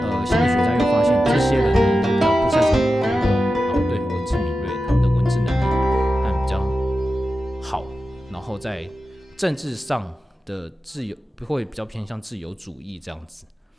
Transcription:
Already playing: E2 B3 D4 F4 B4
0.11 B4
0.29 F2 D3 B3 F4
0.59 B4
0.75 A3
0.80 D2 D4
1.07 B3
1.25 C2 C3 C4 E4 G4 A#4
1.55 G4
1.73 G2 G3 A#3 A#4
2.03 A#3 G4
2.20 E2 C3 G3 E4
2.52 D#4 E4
2.62 G4
2.70 A2 G3 C4
3.01 B3 E4
3.21 G2 G3 F4 B4
3.55 B4, muted upright bass stroke
3.74 F2 D4 B4
4.10 B4
4.30 D2 D3 F4
4.68 B4
4.88 B1 D4
5.25 F4
5.48 C2 C3 C4
5.62 G3
5.71 E4
5.82 G4
5.92 A#4

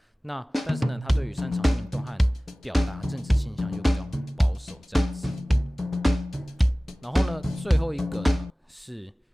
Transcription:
0.55 snare
0.69 high tom
0.82 mid tom
1.09 kick, closed hi-hat, muted conga, low conga
1.37 closed hi-hat, high conga
1.51 closed hi-hat, high conga
1.65 kick, snare, clap, closed hi-hat, high conga
1.92 closed hi-hat, muted conga, low conga
2.07 closed hi-hat
2.19 kick, closed hi-hat, muted conga
2.35 closed hi-hat
2.48 closed hi-hat, muted conga
2.63 closed hi-hat
2.75 kick, snare, clap, closed hi-hat, muted conga, high conga
3.03 closed hi-hat, muted conga, high conga, low conga
3.17 closed hi-hat
3.30 kick, closed hi-hat, muted conga, low conga
3.58 closed hi-hat, muted conga, high conga
3.72 closed hi-hat, high conga
3.85 kick, snare, clap, closed hi-hat, high conga
4.13 closed hi-hat, muted conga, low conga
4.27 closed hi-hat
4.40 kick, closed hi-hat, muted conga
4.55 closed hi-hat
4.68 closed hi-hat, muted conga
4.83 closed hi-hat
4.95 kick, snare, clap, closed hi-hat, muted conga, high conga
5.23 snare, open hi-hat, muted conga, high conga, low conga
5.38 closed hi-hat
5.50 kick, closed hi-hat, muted conga, low conga
5.78 closed hi-hat, high conga
5.92 closed hi-hat, high conga
6.05 kick, snare, clap, closed hi-hat, muted conga, high conga
6.33 closed hi-hat, muted conga, low conga
6.48 closed hi-hat
6.60 kick, closed hi-hat, muted conga
6.88 closed hi-hat, muted conga
7.03 closed hi-hat
7.15 kick, snare, clap, closed hi-hat, muted conga, high conga
7.43 open hi-hat, high conga, low conga
7.58 closed hi-hat
7.71 kick, closed hi-hat, low conga
7.98 closed hi-hat, muted conga, high conga
8.12 closed hi-hat, high conga
8.26 kick, snare, clap, closed hi-hat, muted conga, high conga

